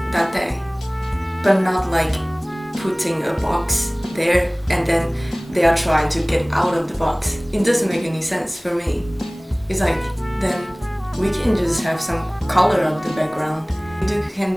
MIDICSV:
0, 0, Header, 1, 6, 480
1, 0, Start_track
1, 0, Tempo, 645161
1, 1562, Time_signature, 4, 2, 24, 8
1, 10635, End_track
2, 0, Start_track
2, 0, Title_t, "Muted trumpet"
2, 0, Program_c, 0, 59
2, 0, Note_on_c, 0, 69, 100
2, 328, Note_off_c, 0, 69, 0
2, 332, Note_on_c, 0, 69, 62
2, 369, Note_on_c, 0, 67, 83
2, 380, Note_off_c, 0, 69, 0
2, 604, Note_off_c, 0, 67, 0
2, 608, Note_on_c, 0, 69, 101
2, 1334, Note_on_c, 0, 67, 79
2, 1345, Note_off_c, 0, 69, 0
2, 1580, Note_on_c, 0, 66, 95
2, 1592, Note_off_c, 0, 67, 0
2, 1813, Note_on_c, 0, 68, 82
2, 1824, Note_off_c, 0, 66, 0
2, 2057, Note_on_c, 0, 70, 81
2, 2068, Note_off_c, 0, 68, 0
2, 3250, Note_off_c, 0, 70, 0
2, 7326, Note_on_c, 0, 71, 102
2, 7547, Note_off_c, 0, 71, 0
2, 7565, Note_on_c, 0, 69, 92
2, 8039, Note_on_c, 0, 68, 86
2, 8050, Note_off_c, 0, 69, 0
2, 8183, Note_on_c, 0, 66, 75
2, 8194, Note_off_c, 0, 68, 0
2, 8279, Note_on_c, 0, 62, 90
2, 8290, Note_off_c, 0, 66, 0
2, 8667, Note_on_c, 0, 64, 75
2, 8679, Note_off_c, 0, 62, 0
2, 8769, Note_on_c, 0, 66, 92
2, 8780, Note_off_c, 0, 64, 0
2, 9146, Note_off_c, 0, 66, 0
2, 9150, Note_on_c, 0, 67, 78
2, 9232, Note_off_c, 0, 67, 0
2, 9236, Note_on_c, 0, 69, 95
2, 9625, Note_on_c, 0, 66, 84
2, 9636, Note_off_c, 0, 69, 0
2, 10057, Note_on_c, 0, 69, 53
2, 10068, Note_off_c, 0, 66, 0
2, 10111, Note_on_c, 0, 68, 82
2, 10123, Note_off_c, 0, 69, 0
2, 10635, Note_off_c, 0, 68, 0
2, 10635, End_track
3, 0, Start_track
3, 0, Title_t, "Tine electric piano"
3, 0, Program_c, 1, 4
3, 0, Note_on_c, 1, 52, 72
3, 0, Note_on_c, 1, 59, 67
3, 0, Note_on_c, 1, 60, 61
3, 0, Note_on_c, 1, 67, 82
3, 511, Note_off_c, 1, 52, 0
3, 514, Note_off_c, 1, 59, 0
3, 514, Note_off_c, 1, 60, 0
3, 517, Note_off_c, 1, 67, 0
3, 835, Note_on_c, 1, 52, 63
3, 840, Note_on_c, 1, 59, 60
3, 846, Note_on_c, 1, 60, 58
3, 851, Note_on_c, 1, 64, 66
3, 1301, Note_off_c, 1, 52, 0
3, 1303, Note_off_c, 1, 59, 0
3, 1306, Note_off_c, 1, 60, 0
3, 1309, Note_off_c, 1, 64, 0
3, 1564, Note_on_c, 1, 51, 64
3, 1568, Note_on_c, 1, 58, 64
3, 1573, Note_on_c, 1, 61, 60
3, 1579, Note_on_c, 1, 66, 70
3, 1734, Note_off_c, 1, 51, 0
3, 1735, Note_off_c, 1, 58, 0
3, 1738, Note_off_c, 1, 61, 0
3, 1741, Note_off_c, 1, 66, 0
3, 1794, Note_on_c, 1, 51, 69
3, 1797, Note_on_c, 1, 58, 65
3, 1804, Note_on_c, 1, 61, 60
3, 1807, Note_on_c, 1, 65, 62
3, 1855, Note_on_c, 1, 66, 80
3, 1863, Note_off_c, 1, 65, 0
3, 2431, Note_off_c, 1, 51, 0
3, 2432, Note_off_c, 1, 58, 0
3, 2435, Note_off_c, 1, 61, 0
3, 2461, Note_off_c, 1, 66, 0
3, 2508, Note_on_c, 1, 54, 65
3, 2511, Note_on_c, 1, 58, 63
3, 2517, Note_on_c, 1, 60, 66
3, 2523, Note_on_c, 1, 68, 73
3, 2717, Note_off_c, 1, 54, 0
3, 2718, Note_off_c, 1, 58, 0
3, 2721, Note_off_c, 1, 60, 0
3, 2725, Note_off_c, 1, 68, 0
3, 2753, Note_on_c, 1, 54, 68
3, 2760, Note_on_c, 1, 58, 72
3, 2765, Note_on_c, 1, 60, 71
3, 2769, Note_on_c, 1, 68, 78
3, 3220, Note_off_c, 1, 54, 0
3, 3223, Note_off_c, 1, 58, 0
3, 3225, Note_off_c, 1, 60, 0
3, 3228, Note_off_c, 1, 68, 0
3, 3478, Note_on_c, 1, 50, 78
3, 3483, Note_on_c, 1, 58, 69
3, 3485, Note_on_c, 1, 60, 78
3, 3493, Note_on_c, 1, 69, 90
3, 3651, Note_off_c, 1, 50, 0
3, 3653, Note_off_c, 1, 58, 0
3, 3654, Note_off_c, 1, 60, 0
3, 3658, Note_off_c, 1, 69, 0
3, 3712, Note_on_c, 1, 50, 77
3, 3716, Note_on_c, 1, 58, 74
3, 3720, Note_on_c, 1, 60, 73
3, 3725, Note_on_c, 1, 67, 96
3, 4349, Note_off_c, 1, 50, 0
3, 4351, Note_off_c, 1, 58, 0
3, 4353, Note_off_c, 1, 60, 0
3, 4356, Note_off_c, 1, 67, 0
3, 4674, Note_on_c, 1, 50, 80
3, 4678, Note_on_c, 1, 58, 65
3, 4685, Note_on_c, 1, 60, 66
3, 4691, Note_on_c, 1, 69, 77
3, 5140, Note_off_c, 1, 50, 0
3, 5142, Note_off_c, 1, 58, 0
3, 5146, Note_off_c, 1, 60, 0
3, 5149, Note_off_c, 1, 69, 0
3, 5399, Note_on_c, 1, 52, 82
3, 5404, Note_on_c, 1, 59, 66
3, 5410, Note_on_c, 1, 62, 67
3, 5412, Note_on_c, 1, 68, 85
3, 5571, Note_off_c, 1, 52, 0
3, 5573, Note_off_c, 1, 59, 0
3, 5576, Note_off_c, 1, 62, 0
3, 5578, Note_off_c, 1, 68, 0
3, 5636, Note_on_c, 1, 52, 88
3, 5638, Note_on_c, 1, 59, 74
3, 5642, Note_on_c, 1, 62, 74
3, 5649, Note_on_c, 1, 64, 93
3, 6271, Note_off_c, 1, 52, 0
3, 6272, Note_off_c, 1, 59, 0
3, 6274, Note_off_c, 1, 62, 0
3, 6278, Note_off_c, 1, 64, 0
3, 6599, Note_on_c, 1, 52, 78
3, 6603, Note_on_c, 1, 59, 69
3, 6609, Note_on_c, 1, 62, 68
3, 6611, Note_on_c, 1, 68, 83
3, 6842, Note_on_c, 1, 80, 62
3, 6976, Note_off_c, 1, 80, 0
3, 6991, Note_on_c, 1, 76, 60
3, 7063, Note_off_c, 1, 52, 0
3, 7065, Note_off_c, 1, 59, 0
3, 7068, Note_off_c, 1, 62, 0
3, 7069, Note_off_c, 1, 68, 0
3, 7301, Note_off_c, 1, 76, 0
3, 7319, Note_on_c, 1, 49, 70
3, 7325, Note_on_c, 1, 57, 56
3, 7330, Note_on_c, 1, 59, 64
3, 7332, Note_on_c, 1, 68, 79
3, 7491, Note_off_c, 1, 49, 0
3, 7494, Note_off_c, 1, 57, 0
3, 7497, Note_off_c, 1, 59, 0
3, 7498, Note_off_c, 1, 68, 0
3, 7561, Note_on_c, 1, 49, 68
3, 7563, Note_on_c, 1, 57, 62
3, 7572, Note_on_c, 1, 59, 61
3, 7575, Note_on_c, 1, 66, 79
3, 8194, Note_off_c, 1, 49, 0
3, 8195, Note_off_c, 1, 57, 0
3, 8199, Note_off_c, 1, 59, 0
3, 8201, Note_off_c, 1, 66, 0
3, 8272, Note_on_c, 1, 50, 68
3, 8278, Note_on_c, 1, 54, 59
3, 8281, Note_on_c, 1, 58, 66
3, 8289, Note_on_c, 1, 64, 75
3, 8479, Note_off_c, 1, 50, 0
3, 8482, Note_off_c, 1, 54, 0
3, 8484, Note_off_c, 1, 58, 0
3, 8487, Note_off_c, 1, 64, 0
3, 8518, Note_on_c, 1, 50, 60
3, 8523, Note_on_c, 1, 54, 54
3, 8523, Note_on_c, 1, 58, 58
3, 8533, Note_on_c, 1, 64, 69
3, 8982, Note_off_c, 1, 50, 0
3, 8985, Note_off_c, 1, 54, 0
3, 8985, Note_off_c, 1, 58, 0
3, 8990, Note_off_c, 1, 64, 0
3, 9228, Note_on_c, 1, 50, 68
3, 9233, Note_on_c, 1, 57, 64
3, 9233, Note_on_c, 1, 61, 59
3, 9241, Note_on_c, 1, 64, 76
3, 9406, Note_off_c, 1, 50, 0
3, 9408, Note_off_c, 1, 57, 0
3, 9408, Note_off_c, 1, 61, 0
3, 9412, Note_off_c, 1, 64, 0
3, 9466, Note_on_c, 1, 50, 67
3, 9474, Note_on_c, 1, 57, 67
3, 9475, Note_on_c, 1, 61, 64
3, 9482, Note_on_c, 1, 64, 78
3, 10106, Note_off_c, 1, 50, 0
3, 10110, Note_off_c, 1, 57, 0
3, 10111, Note_off_c, 1, 61, 0
3, 10114, Note_off_c, 1, 64, 0
3, 10191, Note_on_c, 1, 52, 69
3, 10198, Note_on_c, 1, 56, 60
3, 10199, Note_on_c, 1, 62, 59
3, 10207, Note_on_c, 1, 65, 74
3, 10399, Note_off_c, 1, 52, 0
3, 10402, Note_off_c, 1, 56, 0
3, 10403, Note_off_c, 1, 62, 0
3, 10406, Note_off_c, 1, 65, 0
3, 10435, Note_on_c, 1, 52, 60
3, 10437, Note_on_c, 1, 56, 60
3, 10447, Note_on_c, 1, 62, 55
3, 10452, Note_on_c, 1, 68, 69
3, 10635, Note_off_c, 1, 52, 0
3, 10635, Note_off_c, 1, 56, 0
3, 10635, Note_off_c, 1, 62, 0
3, 10635, Note_off_c, 1, 68, 0
3, 10635, End_track
4, 0, Start_track
4, 0, Title_t, "Fingered electric bass"
4, 0, Program_c, 2, 33
4, 0, Note_on_c, 2, 36, 87
4, 91, Note_off_c, 2, 36, 0
4, 371, Note_on_c, 2, 35, 87
4, 817, Note_off_c, 2, 35, 0
4, 838, Note_on_c, 2, 40, 88
4, 1058, Note_off_c, 2, 40, 0
4, 1324, Note_on_c, 2, 36, 86
4, 1541, Note_off_c, 2, 36, 0
4, 1558, Note_on_c, 2, 39, 87
4, 1778, Note_off_c, 2, 39, 0
4, 2516, Note_on_c, 2, 32, 92
4, 2736, Note_off_c, 2, 32, 0
4, 2761, Note_on_c, 2, 32, 80
4, 2979, Note_off_c, 2, 32, 0
4, 3234, Note_on_c, 2, 32, 69
4, 3455, Note_off_c, 2, 32, 0
4, 3478, Note_on_c, 2, 34, 99
4, 3931, Note_off_c, 2, 34, 0
4, 4200, Note_on_c, 2, 33, 85
4, 4651, Note_off_c, 2, 33, 0
4, 4682, Note_on_c, 2, 38, 77
4, 4900, Note_off_c, 2, 38, 0
4, 5162, Note_on_c, 2, 29, 83
4, 5379, Note_off_c, 2, 29, 0
4, 5400, Note_on_c, 2, 28, 82
4, 5618, Note_off_c, 2, 28, 0
4, 6599, Note_on_c, 2, 32, 71
4, 6818, Note_off_c, 2, 32, 0
4, 7078, Note_on_c, 2, 32, 85
4, 7298, Note_off_c, 2, 32, 0
4, 7323, Note_on_c, 2, 33, 87
4, 7773, Note_off_c, 2, 33, 0
4, 8046, Note_on_c, 2, 32, 83
4, 8287, Note_off_c, 2, 32, 0
4, 8287, Note_on_c, 2, 30, 92
4, 8503, Note_off_c, 2, 30, 0
4, 8516, Note_on_c, 2, 33, 81
4, 8737, Note_off_c, 2, 33, 0
4, 9005, Note_on_c, 2, 33, 75
4, 9221, Note_off_c, 2, 33, 0
4, 9237, Note_on_c, 2, 35, 98
4, 9457, Note_off_c, 2, 35, 0
4, 10192, Note_on_c, 2, 40, 98
4, 10437, Note_off_c, 2, 40, 0
4, 10437, Note_on_c, 2, 38, 84
4, 10635, Note_off_c, 2, 38, 0
4, 10635, End_track
5, 0, Start_track
5, 0, Title_t, "Muted fingered electric bass strokes"
5, 272, Note_on_c, 9, 29, 41
5, 347, Note_off_c, 9, 29, 0
5, 4107, Note_on_c, 9, 29, 37
5, 4182, Note_off_c, 9, 29, 0
5, 7951, Note_on_c, 9, 29, 41
5, 8026, Note_off_c, 9, 29, 0
5, 10635, End_track
6, 0, Start_track
6, 0, Title_t, "Drums"
6, 116, Note_on_c, 9, 42, 72
6, 128, Note_on_c, 9, 38, 95
6, 191, Note_off_c, 9, 42, 0
6, 203, Note_off_c, 9, 38, 0
6, 363, Note_on_c, 9, 82, 50
6, 437, Note_off_c, 9, 82, 0
6, 602, Note_on_c, 9, 42, 98
6, 676, Note_off_c, 9, 42, 0
6, 753, Note_on_c, 9, 38, 27
6, 828, Note_off_c, 9, 38, 0
6, 835, Note_on_c, 9, 82, 45
6, 837, Note_on_c, 9, 36, 76
6, 909, Note_off_c, 9, 82, 0
6, 911, Note_off_c, 9, 36, 0
6, 1076, Note_on_c, 9, 42, 64
6, 1087, Note_on_c, 9, 38, 114
6, 1151, Note_off_c, 9, 42, 0
6, 1162, Note_off_c, 9, 38, 0
6, 1317, Note_on_c, 9, 82, 44
6, 1392, Note_off_c, 9, 82, 0
6, 1556, Note_on_c, 9, 36, 93
6, 1556, Note_on_c, 9, 42, 84
6, 1631, Note_off_c, 9, 36, 0
6, 1631, Note_off_c, 9, 42, 0
6, 1799, Note_on_c, 9, 82, 55
6, 1873, Note_off_c, 9, 82, 0
6, 2032, Note_on_c, 9, 42, 66
6, 2044, Note_on_c, 9, 38, 93
6, 2106, Note_off_c, 9, 42, 0
6, 2118, Note_off_c, 9, 38, 0
6, 2280, Note_on_c, 9, 82, 51
6, 2354, Note_off_c, 9, 82, 0
6, 2513, Note_on_c, 9, 36, 91
6, 2519, Note_on_c, 9, 42, 92
6, 2587, Note_off_c, 9, 36, 0
6, 2593, Note_off_c, 9, 42, 0
6, 2757, Note_on_c, 9, 36, 74
6, 2757, Note_on_c, 9, 82, 42
6, 2831, Note_off_c, 9, 36, 0
6, 2832, Note_off_c, 9, 82, 0
6, 2996, Note_on_c, 9, 42, 64
6, 3007, Note_on_c, 9, 38, 107
6, 3071, Note_off_c, 9, 42, 0
6, 3081, Note_off_c, 9, 38, 0
6, 3232, Note_on_c, 9, 36, 77
6, 3236, Note_on_c, 9, 82, 41
6, 3306, Note_off_c, 9, 36, 0
6, 3310, Note_off_c, 9, 82, 0
6, 3477, Note_on_c, 9, 36, 99
6, 3478, Note_on_c, 9, 42, 82
6, 3551, Note_off_c, 9, 36, 0
6, 3553, Note_off_c, 9, 42, 0
6, 3720, Note_on_c, 9, 82, 51
6, 3794, Note_off_c, 9, 82, 0
6, 3953, Note_on_c, 9, 42, 66
6, 3965, Note_on_c, 9, 38, 94
6, 4028, Note_off_c, 9, 42, 0
6, 4040, Note_off_c, 9, 38, 0
6, 4202, Note_on_c, 9, 82, 51
6, 4277, Note_off_c, 9, 82, 0
6, 4445, Note_on_c, 9, 42, 97
6, 4520, Note_off_c, 9, 42, 0
6, 4597, Note_on_c, 9, 38, 29
6, 4671, Note_off_c, 9, 38, 0
6, 4680, Note_on_c, 9, 36, 83
6, 4683, Note_on_c, 9, 82, 44
6, 4754, Note_off_c, 9, 36, 0
6, 4757, Note_off_c, 9, 82, 0
6, 4924, Note_on_c, 9, 42, 60
6, 4935, Note_on_c, 9, 38, 98
6, 4999, Note_off_c, 9, 42, 0
6, 5009, Note_off_c, 9, 38, 0
6, 5165, Note_on_c, 9, 42, 45
6, 5165, Note_on_c, 9, 82, 45
6, 5239, Note_off_c, 9, 42, 0
6, 5239, Note_off_c, 9, 82, 0
6, 5400, Note_on_c, 9, 36, 90
6, 5402, Note_on_c, 9, 42, 83
6, 5475, Note_off_c, 9, 36, 0
6, 5476, Note_off_c, 9, 42, 0
6, 5643, Note_on_c, 9, 82, 58
6, 5718, Note_off_c, 9, 82, 0
6, 5882, Note_on_c, 9, 42, 63
6, 5893, Note_on_c, 9, 38, 93
6, 5956, Note_off_c, 9, 42, 0
6, 5968, Note_off_c, 9, 38, 0
6, 6132, Note_on_c, 9, 82, 51
6, 6206, Note_off_c, 9, 82, 0
6, 6367, Note_on_c, 9, 42, 93
6, 6442, Note_off_c, 9, 42, 0
6, 6598, Note_on_c, 9, 36, 82
6, 6602, Note_on_c, 9, 82, 44
6, 6673, Note_off_c, 9, 36, 0
6, 6677, Note_off_c, 9, 82, 0
6, 6841, Note_on_c, 9, 42, 69
6, 6852, Note_on_c, 9, 38, 107
6, 6916, Note_off_c, 9, 42, 0
6, 6926, Note_off_c, 9, 38, 0
6, 7075, Note_on_c, 9, 36, 89
6, 7081, Note_on_c, 9, 82, 45
6, 7149, Note_off_c, 9, 36, 0
6, 7156, Note_off_c, 9, 82, 0
6, 7321, Note_on_c, 9, 36, 91
6, 7326, Note_on_c, 9, 42, 85
6, 7395, Note_off_c, 9, 36, 0
6, 7401, Note_off_c, 9, 42, 0
6, 7566, Note_on_c, 9, 82, 57
6, 7640, Note_off_c, 9, 82, 0
6, 7801, Note_on_c, 9, 42, 67
6, 7813, Note_on_c, 9, 38, 102
6, 7876, Note_off_c, 9, 42, 0
6, 7888, Note_off_c, 9, 38, 0
6, 8051, Note_on_c, 9, 82, 48
6, 8125, Note_off_c, 9, 82, 0
6, 8284, Note_on_c, 9, 42, 95
6, 8358, Note_off_c, 9, 42, 0
6, 8517, Note_on_c, 9, 36, 82
6, 8519, Note_on_c, 9, 82, 41
6, 8591, Note_off_c, 9, 36, 0
6, 8594, Note_off_c, 9, 82, 0
6, 8757, Note_on_c, 9, 42, 67
6, 8768, Note_on_c, 9, 38, 106
6, 8831, Note_off_c, 9, 42, 0
6, 8842, Note_off_c, 9, 38, 0
6, 8994, Note_on_c, 9, 82, 45
6, 9069, Note_off_c, 9, 82, 0
6, 9235, Note_on_c, 9, 36, 95
6, 9236, Note_on_c, 9, 42, 80
6, 9309, Note_off_c, 9, 36, 0
6, 9310, Note_off_c, 9, 42, 0
6, 9474, Note_on_c, 9, 82, 56
6, 9549, Note_off_c, 9, 82, 0
6, 9712, Note_on_c, 9, 42, 61
6, 9723, Note_on_c, 9, 38, 94
6, 9786, Note_off_c, 9, 42, 0
6, 9798, Note_off_c, 9, 38, 0
6, 9958, Note_on_c, 9, 82, 53
6, 10032, Note_off_c, 9, 82, 0
6, 10191, Note_on_c, 9, 36, 87
6, 10196, Note_on_c, 9, 42, 101
6, 10265, Note_off_c, 9, 36, 0
6, 10271, Note_off_c, 9, 42, 0
6, 10433, Note_on_c, 9, 82, 44
6, 10434, Note_on_c, 9, 36, 80
6, 10508, Note_off_c, 9, 82, 0
6, 10509, Note_off_c, 9, 36, 0
6, 10635, End_track
0, 0, End_of_file